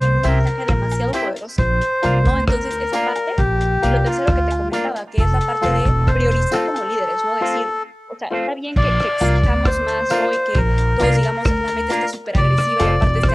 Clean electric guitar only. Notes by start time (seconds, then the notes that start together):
0.23 C4 E4 G4 C5
1.13 C4 E4 G4 C5
2.03 A#3 D4 F4 A#4
2.94 A#3 D4 F4 A#4
3.83 A#3 D4 F4 A#4
4.07 A#3 D4 F4 A#4
4.72 A#3 D4 F4 A#4
4.95 muted clean electric guitar stroke
5.61 A3 C4 F4 A4
6.51 A3 C4 F4 A4
7.41 A3 C4 F4 A4
8.31 A3 C4 F4 A4
9.21 A#3 D4 F4 A#4
10.11 A#3 D4 F4 A#4
10.35 muted clean electric guitar stroke
11.01 A#3 D4 F4 A#4
11.90 A#3 D4 F4 A#4
12.13 muted clean electric guitar stroke
12.80 A3 C4 F4 A4